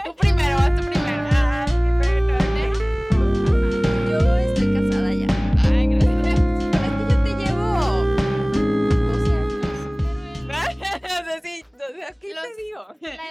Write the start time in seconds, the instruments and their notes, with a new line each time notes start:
0.22 upright bass G1, alto saxophone F4, kick, closed hi-hat
0.45 closed hi-hat
0.57 kick, closed hi-hat
0.82 muted upright bass stroke, closed hi-hat
0.95 upright bass A1, snare, closed hi-hat
0.99 alto saxophone D4
1.31 kick, closed hi-hat
1.67 upright bass A#1, closed hi-hat
1.71 alto saxophone F4
2.03 closed hi-hat
2.07 alto saxophone G4
2.40 upright bass A1, snare, closed hi-hat
2.74 closed hi-hat
2.80 alto saxophone A4
2.98 muted upright bass stroke
3.10 upright bass G1, tine electric piano G3 A#3 C4 F4, kick, closed hi-hat
3.17 alto saxophone G4
3.35 closed hi-hat
3.46 kick, closed hi-hat
3.53 alto saxophone A#4
3.71 muted upright bass stroke, closed hi-hat
3.84 upright bass A#1, snare, closed hi-hat
4.20 kick, closed hi-hat
4.25 alto saxophone C5
4.56 upright bass G1, tine electric piano G3 A#3 C4 D4, closed hi-hat
4.61 alto saxophone A#4
4.92 closed hi-hat
5.29 upright bass A1, snare, closed hi-hat
5.53 kick
5.64 upright bass A#1, tine electric piano G#3 C#4 D#4 C5, kick, closed hi-hat
6.01 kick, closed hi-hat
6.06 alto saxophone F4
6.24 closed hi-hat
6.36 kick, closed hi-hat
6.60 muted upright bass stroke, closed hi-hat
6.73 upright bass G#1, snare, closed hi-hat
6.78 alto saxophone C#4
7.10 kick, closed hi-hat
7.46 upright bass A#1, closed hi-hat
7.50 alto saxophone F4
7.82 alto saxophone G4, closed hi-hat
8.18 upright bass C2, snare, closed hi-hat
8.52 upright bass A1, tine electric piano G#3 C4 C#4 D#4, closed hi-hat
8.57 alto saxophone G#4
8.91 upright bass A#1, kick, closed hi-hat
9.13 closed hi-hat
9.25 kick, closed hi-hat
9.50 muted upright bass stroke, closed hi-hat
9.63 upright bass C#2, snare, closed hi-hat
9.99 kick, open hi-hat
10.35 upright bass C2, closed hi-hat
10.71 closed hi-hat
11.07 upright bass G#1, closed hi-hat
11.31 snare
11.42 upright bass A1, snare, closed hi-hat
11.66 snare